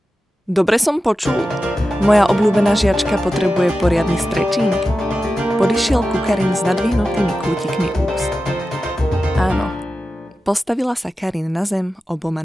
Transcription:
1.25 A#2 F3 A3 D4 A#4 D5 F5 A5, pandeiro, shaker, surdo
1.39 pandeiro, tamborim, shaker
1.50 A#4 D5 F5 A5, pandeiro, tamborim
1.62 F3 A3 D4 A#4 D5 F5 A5, pandeiro, shaker, surdo
1.77 F2 D3, pandeiro, tamborim, shaker, surdo
1.91 D5 F5 A5, pandeiro, tamborim, shaker
2.02 F3 A3 D4 A#4 D5 F5 A5, pandeiro, shaker
2.15 pandeiro, tamborim, shaker, surdo
2.28 A#2 F3 A3 D4 A#4 D5 F5 A5, pandeiro, tamborim, shaker, surdo
2.42 D5 F5 A5, pandeiro, shaker
2.53 F3 A3 D4 A#4 D5 F5 A5, pandeiro, tamborim
2.66 A#4 D5 F5 A5, pandeiro, tamborim, shaker, surdo
2.80 F2 G3, pandeiro, shaker, surdo
2.93 F3 A3 D4 D5 F5 A5, pandeiro, tamborim, shaker
3.05 F3 A#4 D5 F5 A5, pandeiro, tamborim
3.17 D5 F5 A5, pandeiro, shaker, surdo
3.31 D#3 G3 A#3 D4 G4 D5 D#5, pandeiro, shaker, surdo
3.45 pandeiro, tamborim, shaker
3.56 A#3 D4 G4 D5 D#5, pandeiro, tamborim
3.68 D4 G4 D5 D#5, pandeiro, shaker, surdo
3.83 A#2 A3, pandeiro, tamborim, shaker, surdo
3.96 D4 G4 D5 D#5, pandeiro, tamborim, shaker
4.07 D4 G4 D5 D#5, pandeiro, shaker
4.19 pandeiro, tamborim, shaker, surdo
4.34 D#3 G3 A#3 D4 G4 D5 D#5, pandeiro, tamborim, shaker, surdo
4.48 G4 D5 D#5, pandeiro, shaker
4.59 G3 A#3 D4 G4 D5 D#5, pandeiro, tamborim
4.72 D4 G4 D5 D#5, pandeiro, tamborim, shaker, surdo
4.85 A#2 A3, pandeiro, shaker, surdo
4.99 A#3 D4 G4 D5 D#5, pandeiro, tamborim, shaker
5.11 D4 G4 D5 D#5, pandeiro, tamborim
5.22 A#3 F4 G4 D5 D#5, pandeiro, shaker, surdo
5.37 D3 A#3 D4 A#4 D5 G5, pandeiro, shaker, surdo
5.50 pandeiro, tamborim, shaker
5.62 A#3 D4 F4 G4 A#4 D5 G5, pandeiro, tamborim
5.74 D4 A#4 D5 G5, pandeiro, shaker, surdo
5.82 G#3
5.87 D3 A3, pandeiro, tamborim, shaker, surdo
6.02 A#3 F4 G4 A#4 D5 G5, pandeiro, tamborim, shaker
6.13 D4 A#4 D5 G5, pandeiro
6.25 A#3 F4 G4, pandeiro, tamborim, shaker, surdo
6.34 F#3
6.40 D3 G3 A#3 D4 F4 G4 A#4 D5 G5, pandeiro, tamborim, shaker, surdo
6.53 A#4 D5 G5, pandeiro, shaker
6.65 A#3 D4 F4 G4 A#4 D5 G5, pandeiro, tamborim, shaker
6.77 D4 A#4 D5 G5, pandeiro, tamborim, shaker, surdo
6.84 E3
6.91 D3 F3, pandeiro, shaker, surdo
7.05 A#3 F4 G4 A#4 D5 G5, pandeiro, tamborim, shaker
7.16 D4 A#4 D5 G5, pandeiro, tamborim
7.28 C4 D#4 A4 A#4 D5 G5, pandeiro, shaker, surdo
7.42 D#3 F3 F4 A4 C5 D#5, pandeiro, shaker, surdo
7.57 pandeiro, tamborim, shaker
7.67 C4 D#4 F4 A4 C5 D#5, pandeiro, tamborim, shaker
7.80 F4 A4 C5 D#5, pandeiro, shaker, surdo
7.94 C3 G3, pandeiro, tamborim, shaker, surdo
8.08 C4 D#4 A4 C5 D#5, pandeiro, tamborim, shaker
8.19 F4 A4 C5 D#5, pandeiro, shaker, surdo
8.32 pandeiro, tamborim, shaker, surdo
8.45 F3 C4 D#4 F4 A4 C5 D#5, pandeiro, tamborim, shaker, surdo
8.59 A4 C5 D#5, pandeiro, shaker
8.71 C4 D#4 F4 A4 C5 D#5, pandeiro, tamborim, shaker
8.83 F4 A4 C5 D#5, pandeiro, tamborim, shaker, surdo
8.98 C3 D#3, pandeiro, tamborim, shaker, surdo
9.11 C4 D#4 A4 C5 D#5, surdo, pandeiro, shaker
9.23 F4 A4 C5 D#5, surdo, pandeiro
9.35 A4 C5 D#5, pandeiro, shaker, surdo
9.49 A#2 D3 F3 A3 D4 A#4 D5 F5 A5, surdo

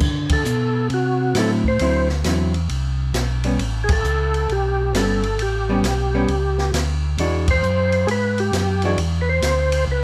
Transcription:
0.00 D3, kick, crash
0.29 A4, kick, ride
0.45 B2, hi-hat pedal
0.90 C3 F#4, ride
1.35 A2 D3 F#3 C4 E4, snare, hi-hat pedal, ride
1.39 A4
1.64 C5, kick
1.79 D2 D3 F#3 C4 E4, ride
2.09 snare
2.24 E2 D3 F#3 C4 E4, snare, hi-hat pedal, ride
2.54 ride
2.69 C2, ride
3.14 B1, snare, hi-hat pedal, ride
3.44 G3 B3 C#4, ride
3.59 A1, ride
3.84 G#4
3.89 A4, kick, ride
4.04 C#2, hi-hat pedal
4.34 ride
4.49 B1 G4, ride
4.93 G1 G3 B3 C#4 A4, snare, hi-hat pedal, ride
5.23 ride
5.38 A1 G4, ride
5.69 G3 B3 C#4
5.83 B1, snare, hi-hat pedal, ride
6.14 G3 B3 C#4
6.28 C#2, ride
6.58 snare
6.73 D2, snare, hi-hat pedal, ride
7.18 E2 E3 G#3 D4 F#4, ride
7.48 C5, kick, ride
7.63 F#2, hi-hat pedal
7.92 ride
8.07 G#2 G#4, ride
8.11 B4
8.38 G4, ride
8.52 F#2, snare, hi-hat pedal, ride
8.82 E3 G#3 D4 F#4 G#4, ride
8.97 E2, ride
9.21 B4
9.29 C5
9.42 D2, snare, hi-hat pedal, ride
9.72 ride
9.87 C#2 B4

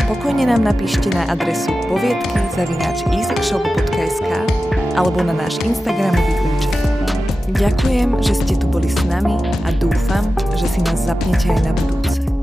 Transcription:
Already playing: C3 A3 F4
0.00 F1, finger snap, kick, closed hi-hat, tambourine
0.14 closed hi-hat
0.28 A#1 D3 A#3 F4
0.42 closed hi-hat
0.56 kick, closed hi-hat
0.70 closed hi-hat
0.84 A#2
0.98 A#2, closed hi-hat
1.12 A#1, finger snap, kick, closed hi-hat, tambourine
1.26 closed hi-hat
1.40 A#2 F4
1.54 D3 A#3 F4, closed hi-hat
1.68 A#1 A4, kick, closed hi-hat
1.82 closed hi-hat
1.96 A#2 D3 A#3 C4 G4
2.10 F4, closed hi-hat
2.24 A#1, finger snap, kick, closed hi-hat, tambourine
2.39 closed hi-hat
2.52 F1 C3 A3 F4
2.66 closed hi-hat
2.81 F4, kick, closed hi-hat
2.95 closed hi-hat
3.09 F2
3.22 F2, closed hi-hat
3.36 F1 G4, finger snap, kick, closed hi-hat, tambourine
3.51 closed hi-hat
3.65 F2 A4
3.78 C3 A3 F4, closed hi-hat
3.93 F1 A4, kick, closed hi-hat
4.07 closed hi-hat
4.20 F2 C3 A3 F4
4.35 closed hi-hat
4.48 E2, finger snap, kick, closed hi-hat, tambourine
4.63 closed hi-hat
4.77 D2 D3 A3 F4
4.91 closed hi-hat
5.05 kick, closed hi-hat
5.19 closed hi-hat
5.33 D3
5.47 D3, closed hi-hat
5.61 D2, finger snap, kick, closed hi-hat, tambourine
5.75 closed hi-hat
5.89 D3 F4
6.03 D3 A3 F4, closed hi-hat
6.17 D2 A4, kick, closed hi-hat
6.31 closed hi-hat
6.45 D3 A3 F4
6.59 closed hi-hat
6.72 D2 D4, finger snap, kick, closed hi-hat, tambourine
6.87 closed hi-hat
7.01 F#2
7.14 D3 A3 G4, closed hi-hat
7.29 F1 C3 F3 A3, kick, snare, closed hi-hat
7.43 closed hi-hat
7.57 F2 C3 A3 F4
7.71 F2, closed hi-hat
7.85 F1, kick, snare, closed hi-hat
7.99 closed hi-hat
8.13 F2 C3 A3 F4 A4
8.27 closed hi-hat
8.41 F1, kick, snare, closed hi-hat
8.55 closed hi-hat
8.69 F2
8.83 closed hi-hat
8.97 F1, kick, snare, closed hi-hat
9.11 closed hi-hat
9.25 A#1 D3 A#3 F4
9.39 closed hi-hat
9.53 kick, snare, closed hi-hat
9.67 closed hi-hat
9.81 A#2 D3 A#3 F4
9.95 A#2, closed hi-hat
10.09 A#1, kick, snare, closed hi-hat
10.23 closed hi-hat
10.37 A#2 D3 A#3 F4 G4
10.51 closed hi-hat
10.65 A#1 D3 A#3 F4, kick, snare, closed hi-hat
10.79 closed hi-hat
10.93 A#2 D3 A#3 F4
11.07 D3 A#3 F4, closed hi-hat
11.21 A#1, kick, snare, closed hi-hat
11.36 closed hi-hat
11.49 F1 C3 A3 F4 A4
11.64 closed hi-hat
11.78 kick, snare, closed hi-hat
11.92 closed hi-hat
12.05 F2 C3 A3 F4

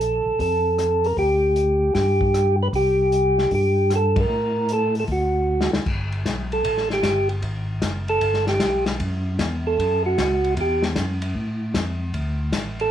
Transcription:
Already playing: A#1 A4
0.01 closed hi-hat
0.25 A#1
0.39 F2 A4, kick, open hi-hat
0.78 cross-stick, closed hi-hat
1.04 A#4, open hi-hat
1.17 D2 G4, kick, open hi-hat
1.56 closed hi-hat
1.95 G2 G4, kick, snare, open hi-hat
2.21 kick
2.34 cross-stick, closed hi-hat
2.63 B4
2.73 C2 G4, kick, open hi-hat
3.12 closed hi-hat
3.38 snare
3.51 G2 G4, kick, open hi-hat
3.90 cross-stick, closed hi-hat
3.95 A4
4.16 A#4, kick, ride
4.29 A2
4.69 closed hi-hat
4.73 A4
4.95 open hi-hat
5.00 A4
5.08 D2, kick, open hi-hat
5.12 F#4
5.61 snare
5.73 D2, snare
5.86 G1, kick, crash
6.12 ride
6.25 B1, kick, snare, hi-hat pedal, ride
6.52 A4, ride
6.64 A1, kick, ride
6.77 snare
6.90 G4, snare
7.03 G1, kick, snare, hi-hat pedal, ride
7.29 ride
7.42 G#1, kick, ride
7.82 F#1, kick, snare, hi-hat pedal, ride
8.08 A4, ride
8.21 G1, kick, ride
8.34 snare
8.47 G4, snare, ride
8.60 B1, kick, snare, hi-hat pedal, ride
8.86 snare, ride
9.00 F#2, kick, ride
9.39 E2, kick, snare, hi-hat pedal, ride
9.67 A4
9.78 F#2, kick, ride
10.06 F#4
10.18 C#2, kick, snare, hi-hat pedal, ride
10.44 ride
10.57 E2, kick, ride
10.61 G4
10.82 snare
10.96 F#2, kick, snare, hi-hat pedal, ride
11.22 ride
11.35 A2, kick
11.74 F2, kick, snare, hi-hat pedal, ride
12.13 D2, kick, ride
12.52 A1, kick, snare, hi-hat pedal, ride
12.80 A4, ride

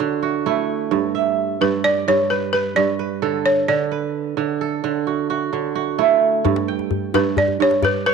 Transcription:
Already playing: F#4 A4
0.00 D3
0.22 F#4
0.46 A3 E4
0.91 G2
1.15 E5
1.61 G2 B4
1.84 D5
2.08 G2 C#5
2.30 B4
2.53 B4
2.76 G2 D5
2.99 B4
3.22 D3 A4
3.46 C#5
3.68 D3 D5
3.92 B4
4.37 D3
4.61 A4
4.84 D3
5.07 F#4
5.30 F#4
5.53 D3
5.75 F#4
5.99 A3 E4
6.45 G2, djembe tone, djembe bass
6.56 djembe slap
6.68 G5
6.79 djembe tone
6.91 djembe bass
7.14 G2 B4, djembe slap, djembe tone
7.37 D5, djembe bass
7.48 djembe tone
7.60 G2 C#5
7.71 djembe slap
7.82 B4 D5, djembe tone, djembe bass
8.06 B4 C#5

